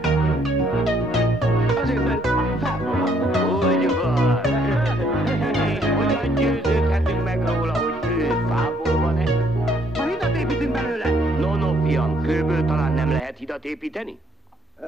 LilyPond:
<<
  \new Staff \with { instrumentName = "Synth pluck" } { \time 4/4 \key ees \minor \tempo 4 = 109 bes'16 r8 des''16 r8 ees''8 ees''8 des''16 r16 bes'16 r16 bes'16 r16 | b'16 r8 des''16 r8 dis''8 dis''8 des''16 r16 b'16 r16 b'16 r16 | des''16 r8 ees''16 r8 f''8 f''8 ees''16 r16 des''16 r16 des''16 r16 | bes'16 r8 des''16 r8 ees''8 ees''8 des''16 r16 bes'16 r16 bes'16 r16 |
bes'16 r8 des''16 r8 ees''8 ees''8 des''16 r16 bes'16 r16 bes'16 r16 | bes'2. r4 | }
  \new Staff \with { instrumentName = "Analog polysynth" } { \time 4/4 \key ees \minor <ges bes ees' ges' bes'>8 r8 <ges bes ees' ges' bes'>8 r16 <ges bes ees' ges' des''>8 r16 <ges bes ees' ges' des''>8 r8 <ges bes ees' ges' bes'>16 r16 | <fis b dis' fis' b'>8 r8 <fis b dis' fis' b'>8 r16 <fis b dis' fis' b'>8 r16 <fis b dis' fis' b'>8 r8 <fis b dis' fis' b'>16 r16 | <aes des' f' aes' des''>8 r8 <aes des' f' aes' ces''>8 r16 <aes des' f' aes' des''>8 r16 <aes des' f' aes' ees''>8 r8 <aes des' f' aes' des''>16 r16 | <bes ees' ges' bes'>8 r16 <bes ees' ges' bes'>16 r16 <bes ees' ges' des''>8 r16 <bes ees' ges' bes'>8 r16 <bes ees' ges' bes'>16 r16 <bes ees' ges' des''>8 r16 |
<bes ees' ges' bes'>8 r16 <bes ees' ges' bes'>16 r16 <bes ees' ges' aes'>8 r16 <bes ees' ges' bes'>8 r16 <bes ees' ges' bes'>16 r16 <bes ees' ges' des''>8 r16 | <bes ees' ges' bes'>1 | }
  \new Staff \with { instrumentName = "Analog synth bass" } { \clef bass \time 4/4 \key ees \minor ees,8 des,8. bes,,8. bes,,8 bes,,8. des,8. | b,,8 aes,,8. fis,8. fis,8 fis,8. b,,8. | des,8 bes,,8. aes,,8. aes,,8 aes,,8. des,8. | ees,8. bes,,4.~ bes,,16 bes,,4. |
ees,8. bes,,4.~ bes,,16 bes,,4. | ees,1 | }
>>